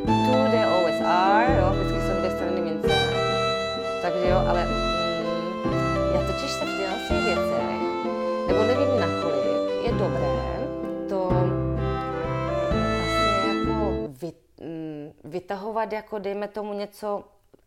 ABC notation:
X:1
M:3/4
L:1/16
Q:1/4=128
K:C
V:1 name="Violin"
a2 e6 e2 d2- | d2 e8 z2 | g2 e6 e2 d2- | d2 e6 c4 |
e2 d2 e4 f2 g2 | f2 d2 A4 c4 | e2 d2 e2 d4 B2 | c8 z4 |
z4 G3 B c2 d2 | e8- e2 z2 |]
V:2 name="Trumpet"
z12 | z12 | z12 | z12 |
z12 | z12 | z12 | z12 |
z4 C3 D E2 F2 | A8- A2 z2 |]
V:3 name="Nylon-string guitar"
[A,,E,A,CEc]4 [A,CEc]4 [A,CEc]2 [A,CEc]2 | [E,^G,DEB]4 [G,DEB]4 [G,DEB]4 | [E,G,CG_B]4 [G,CGB]4 [G,CGB]4 | [F,A,CFc]4 [A,CFc]4 [A,CFc]4 |
[C,E,G,CEc]4 [G,CEc]4 [G,CEc]4 | [F,A,CFc]4 [A,CFc]2 [CFc]2 [A,CFc]4 | [G,DGB]4 [G,DGB]2 [DGB]2 [G,DGB]4 | [C,E,G,CEc]4 [G,CEc]4 [G,CEc]4 |
[C,E,G,CEc]4 [G,CEc]4 [G,CEc]4 | [A,,E,A,CEA]4 [A,CEA]2 [A,CEA]2 [A,CEA]4 |]
V:4 name="Upright bass" clef=bass
A,,,8 z4 | E,,,8 z4 | E,,,8 z4 | F,,,8 z4 |
C,,8 z4 | F,,8 z4 | G,,8 z4 | C,,8 z4 |
C,,8 C,,4 | A,,,8 _D,,4 |]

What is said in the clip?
two they always are, jo, vždycky jsou dvě strany mince. Takže jo, ale mm, já totiž se v těch věcech, nebo nevím nakolik, je dobré to mm, vlastně jako vy, mm, vytahovat jako dejme tomu něco